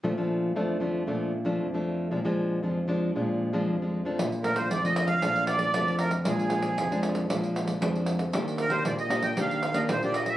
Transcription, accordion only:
X:1
M:4/4
L:1/16
Q:1/4=116
K:Bb
V:1 name="Accordion"
z16 | z16 | z2 B c d e2 f3 d4 B2 | _A6 z8 z2 |
z2 B c d e2 g f3 e c d e =e |]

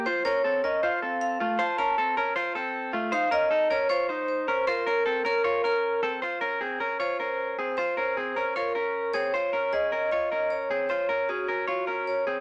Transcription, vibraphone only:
X:1
M:4/4
L:1/8
Q:1/4=155
K:Bbm
V:1 name="Vibraphone"
c d2 e f2 f2 | =a a2 z4 z | f e2 d c2 c2 | B B2 B2 B2 z |
z4 c4 | c4 B3 d- | d2 e2 e2 d2 | d2 G4 d2 |]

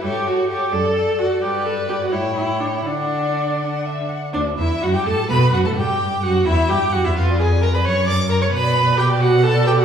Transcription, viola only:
X:1
M:6/8
L:1/16
Q:3/8=86
K:D
V:1 name="Viola"
G2 F2 G2 A4 F2 | G2 A2 G F E2 E2 D E | D8- D2 z2 | [K:Bm] D2 E2 F G A2 B2 F A |
G4 F2 E2 G2 F E | =F2 _A2 ^A _c ^c2 d2 A c | B4 G2 F2 A2 G F |]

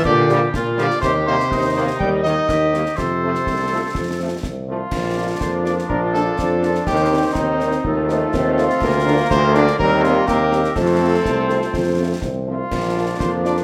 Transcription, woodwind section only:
X:1
M:2/4
L:1/8
Q:1/4=123
K:Gdor
V:1 name="Woodwind section"
G2 F2 | [K:Bb] G2 E2- | E2 G2 | A4- |
A3 z | [Fd]4 | [Fd]4 | [Ec]2 [Ec]2 |
[FA]4 | [FB]4 | [CB]2 [CB]2 | [Fc]4- |
[Fc]3 z | [Fd]4 |]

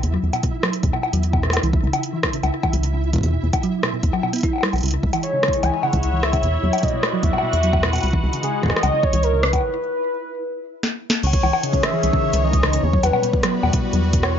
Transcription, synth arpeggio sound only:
X:1
M:4/4
L:1/16
Q:1/4=150
K:C#m
V:1 name="Synth arpeggio sound" clef=bass
z F, z B,, B,, z F, z B,, B,, z F, z B,, B,, z | E, z C, C, z E, z C, C, z E, z C, C, z E, | z B,, B,, z F, z B,, B,, z F, B,, B, E z =G, z | C, C, z E, z C, C, z E, z C, C, z E, z C, |
B,, z F, z B,, B,, z F, z B,, B,, z F, z B,, B,, | z E, z C, C, z E, z C, C, z E, z C, C, z | z16 | C, z E, z C, C, z E, z C, C, z E, z C, C, |
z F, z B,, B,, z F, z B,, B,, z F, z B,, B,, z |]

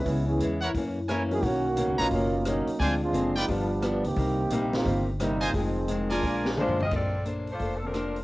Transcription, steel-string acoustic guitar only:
X:1
M:4/4
L:1/8
Q:"Swing" 1/4=175
K:Bbmix
V:1 name="Steel-string acoustic guitar"
[_D,A,_C_F] z [D,A,CF] z [_G,,_F,B,_D] z [G,,F,B,D] z | [=B,,^D,^A,^C] z [B,,D,A,C] z [B,,D,A,C] z [B,,D,A,C] z | [D,A,CF] z [D,A,CF] z [G,,F,=B,D] z [G,,F,B,D] z | [C,G,B,E] z [C,G,B,E] z [C,G,B,E] z [C,G,B,E] z |
[F,,E,A,C] z [F,,E,A,C] z [B,,F,A,D] z [B,,F,A,D] z | [K:Bb] [B,DAc] z [B,DAc] z [B,DAc] z [B,DAc] z |]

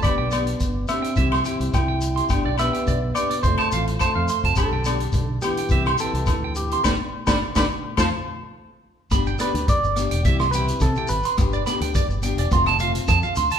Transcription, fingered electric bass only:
X:1
M:4/4
L:1/16
Q:1/4=106
K:Gmix
V:1 name="Fingered electric bass" clef=bass
G,,, B,,,3 G,,,2 z2 C,,2 z C,, C,,4 | G,,, B,,,2 z B,,,2 z2 F,,, z A,,,2 z F,, z F,,, | G,,, B,,,3 B,,,2 z2 C,,2 z C,, D,,4 | G,,, z2 G,,, z G,,, z2 F,, z6 z |
G,,,2 z D,, z G,,,2 E,,, C,,4 C, z _A,,, z | G,,,2 z D,, z G,,,2 E,,, F,,,4 F,, z D,, z |]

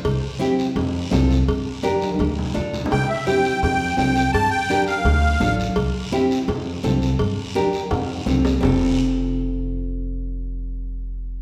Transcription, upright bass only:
X:1
M:4/4
L:1/8
Q:1/4=168
K:F
V:1 name="Upright bass" clef=bass
C,, z3 F,,2 C,,2 | G,, z3 D,,2 D,,2 | C,, z3 F,,2 C,,2 | G,, z3 D,,2 A,,,2 |
C,, z3 F,,2 C,,2 | G,, z3 F,,2 C,,2 | F,,,8- | F,,,8 |]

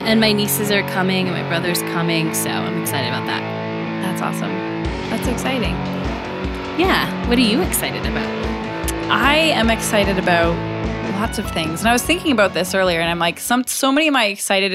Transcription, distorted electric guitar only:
X:1
M:4/4
L:1/8
Q:1/4=150
K:F#m
V:1 name="Distorted electric guitar" clef=bass
[F,,C,F,]3 [F,,C,F,]3 [F,,C,F,]2 | [A,,E,A,]3 [A,,E,A,]3 [A,,E,A,]2 | [A,,E,A,]3 [A,,E,A,]3 [A,,E,A,]2 | [F,,C,F,]3 [F,,C,F,]3 [F,,C,F,]2 |
[F,,C,F,]3 [F,,C,F,]3 [F,,C,F,]2 | [A,,E,A,]3 [A,,E,A,]3 [A,,E,A,]2 | [A,,E,A,]3 [A,,E,A,]3 [A,,E,A,]2 | [F,,C,F,] [F,,C,F,] [F,,C,F,] [F,,C,F,] [F,,C,F,] [F,,C,F,] [F,,C,F,] [F,,C,F,] |
[F,,C,F,] [F,,C,F,] [F,,C,F,] [F,,C,F,] [F,,C,F,] [F,,C,F,] [F,,C,F,] [F,,C,F,] |]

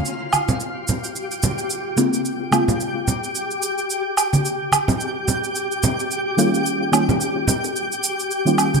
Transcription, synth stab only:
X:1
M:4/4
L:1/16
Q:"Swing 16ths" 1/4=109
K:Bbdor
V:1 name="Synth stab"
z12 z2 [D,A,B,CF]2- | [D,A,B,CF]2 [D,A,B,CF] z12 z | z12 z2 [E,G,B,DF]2- | [E,G,B,DF]2 [E,G,B,DF] z8 z2 [E,G,B,DF]3 |]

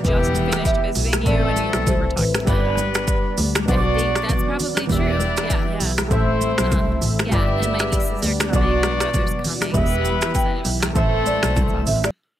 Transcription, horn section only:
X:1
M:4/4
L:1/8
Q:"Swing 16ths" 1/4=99
K:Em
V:1 name="Horn section"
[E,G,B,G]3 z [E,A,CA]3 z | [G,B,DB]3 z [B,DFd]3 z | [B,DGd]3 z [A,CEc]3 z | [B,EGe]3 z [B,DFd]3 z |
[G,B,EB]3 z [E,A,CA]3 z |]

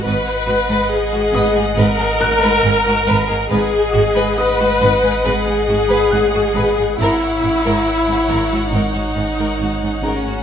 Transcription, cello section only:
X:1
M:4/4
L:1/16
Q:1/4=69
K:G#m
V:1 name="Cello section" clef=bass
G,, z G,, G,, z G,, G,, G,, G,, G,, G,, G,, G,, G,, G,, G,, | G,, z G,, G,, z G,, G,, G,, G,, G,, G,, G,, G,, G,, G,, G,, | G,, z G,, G,, z G,, G,, G,, G,, G,, G,, G,, G,, G,, G,, G,, |]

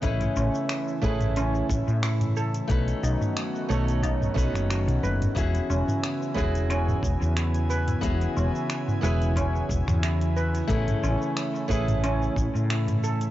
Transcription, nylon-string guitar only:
X:1
M:4/4
L:1/8
Q:"Swing 16ths" 1/4=90
K:E
V:1 name="Nylon-string guitar"
[A,CEGB]3 [A,CEGB]4- [A,CEGB] | [A,CDFB]3 [A,CDFc]2 [A,CDFB]3 | [B,CEFG]3 [B,CEFG]4- [B,CEFG] | [B,CEFG]3 [B,CEFB]4- [B,CEFB] |
[A,CEGB]3 [A,CEGB]4- [A,CEGB] |]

